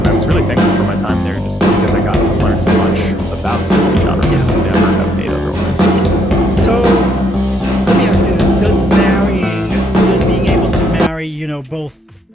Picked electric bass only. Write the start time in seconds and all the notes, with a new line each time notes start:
0.05 G1
0.31 G1
0.57 G1
1.09 F2
1.35 G1
1.62 G1
2.14 F1
2.41 F1
2.66 F1
3.19 F1
3.45 F1
3.71 D2
3.97 F1
4.23 F1
4.49 F1
4.76 F1
5.28 D2
5.53 F1
5.80 F1
6.31 C2
6.57 C2
6.83 C2
7.34 C2
7.60 C2
7.86 A1
8.14 C2
8.40 C2
8.65 C2
8.92 C2
9.43 A2
9.70 C2
9.95 B1
10.48 A#1
10.74 A#1
11.00 A#1